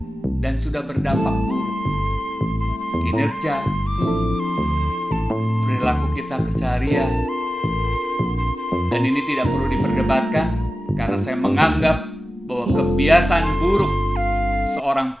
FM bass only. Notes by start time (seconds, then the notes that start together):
0.24 C2
0.41 A1
0.96 G1
1.13 A1
1.85 G1
2.41 A1
2.94 E2
3.13 A2
3.66 G1
4.02 A1
4.58 D2
5.11 A1
5.30 A2
5.83 D2
6.39 A1
6.55 A1
6.91 A#1
7.64 A1
8.19 A#1
8.72 F2
8.91 A#2
9.44 F1
9.80 G1
10.36 A#1
10.89 G1
11.08 G2
11.44 G2
11.61 D2
11.80 A#1
12.70 F1
13.78 G1